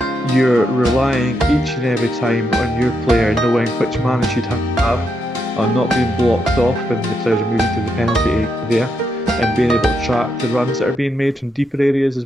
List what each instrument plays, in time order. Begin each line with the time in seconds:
Already playing: twelve-string acoustic guitar C#3 F3 G#3 D#4 F4, string section G#3 C#4 D#4 F4, ukulele C#4
0.00 ukulele F4, five-string banjo C5, tambourine
0.15 tambourine
0.27 twelve-string acoustic guitar F3 G#3 D#4 F4, ukulele D#4, ride, tambourine
0.43 tambourine
0.54 twelve-string acoustic guitar G#3 D#4 F4, ukulele C#4
0.83 upright bass D2, twelve-string acoustic guitar F3 G#3 D#4 F4, ukulele F4, snare, ride, tambourine
0.99 tambourine
1.12 twelve-string acoustic guitar G#3 D#4 F4, ukulele D#4, ride
1.40 upright bass D#2, twelve-string acoustic guitar D#3 A#3 D#4 G4, string section D#3 G3 A#3 G5, ukulele A#4, five-string banjo F5, kick, ride, tambourine
1.68 ukulele G4, tambourine
1.84 tambourine
1.96 twelve-string acoustic guitar D#3 A#3 D#4 G4, ukulele D#4, ride, tambourine
2.12 tambourine
2.25 twelve-string acoustic guitar A#3 D#4 G4, ukulele A#4
2.53 upright bass D#2, twelve-string acoustic guitar D#3 A#3 D#4, ukulele G4, five-string banjo G5, snare, ride, tambourine
2.57 twelve-string acoustic guitar G4
2.68 tambourine
2.81 twelve-string acoustic guitar A#3 D#4 G4, ukulele D#4, ride
3.09 upright bass D#2, twelve-string acoustic guitar D#3 A#3 D#4 G4, ukulele A#4, five-string banjo F5, kick, ride, tambourine
3.37 ukulele G4, five-string banjo D#5
3.52 tambourine
3.66 twelve-string acoustic guitar D#3 A#3 D#4 G4, ukulele D#4, ride, tambourine
3.94 upright bass A#2, ukulele A#4, tambourine
4.22 upright bass G2, twelve-string acoustic guitar D#3 A#3 D#4 G4, ukulele G4, snare, ride, tambourine
4.37 tambourine
4.50 upright bass F2, twelve-string acoustic guitar A#3 D#4 G4, ukulele D#4, ride, tambourine
4.77 twelve-string acoustic guitar F2 C3 F3 G#3 C4 G4, upright bass F2, string section F3 G#3 C4, five-string banjo F5, kick, ride, tambourine
5.07 ukulele G4, tambourine
5.21 tambourine
5.35 twelve-string acoustic guitar F3 G#3 C4 G4, ukulele F4, ride, tambourine
5.49 tambourine
5.62 twelve-string acoustic guitar F3 G#3 C4 G4, ukulele G#4
5.90 upright bass F2, twelve-string acoustic guitar F3 G#3 C4 G4, ukulele G4, five-string banjo G5, snare, ride, tambourine
6.05 tambourine
6.18 twelve-string acoustic guitar F3 G#3 C4 G4, ukulele F4, ride
6.46 twelve-string acoustic guitar F2 C3 F3 G#3 C4 G4, upright bass F2, five-string banjo F5, kick, ride, tambourine
6.75 ukulele G4, tambourine
7.02 twelve-string acoustic guitar F3 G#3 C4 G4, ukulele F4, ride, tambourine
7.17 tambourine
7.32 ukulele G#4
7.57 upright bass F2, twelve-string acoustic guitar F3 G#3 C4 G4, ukulele G4, five-string banjo G5, snare, ride, tambourine
7.74 tambourine
7.86 twelve-string acoustic guitar F3 G#3 C4 G4, ukulele F4, ride
8.08 five-string banjo C#5
8.14 upright bass D#2, twelve-string acoustic guitar D#3 A#3 D#4 G4, string section D#3 G3 A#3, ukulele A#4, five-string banjo D#5, kick, ride, tambourine
8.43 ukulele G4, tambourine
8.57 tambourine
8.70 twelve-string acoustic guitar D#3 A#3 D#4 G4, ukulele D#4, ride, tambourine
8.85 tambourine
8.98 twelve-string acoustic guitar A#3 D#4 G4, ukulele A#4
9.26 upright bass D#2, twelve-string acoustic guitar D#3 A#3 D#4 G4, ukulele G4, five-string banjo F5, snare, ride, tambourine
9.43 five-string banjo G5
9.54 twelve-string acoustic guitar A#3 D#4 G4, ukulele D#4, ride
9.70 five-string banjo D#5
9.83 upright bass D#2, twelve-string acoustic guitar D#3 A#3 D#4 G4, ukulele A#4, five-string banjo G5, kick, ride, tambourine
9.98 tambourine
10.11 ukulele G4, tambourine
10.39 twelve-string acoustic guitar D#3 A#3 D#4 G4, ukulele D#4, ride, tambourine
10.53 tambourine
10.67 twelve-string acoustic guitar A#3 D#4 G4, ukulele A#4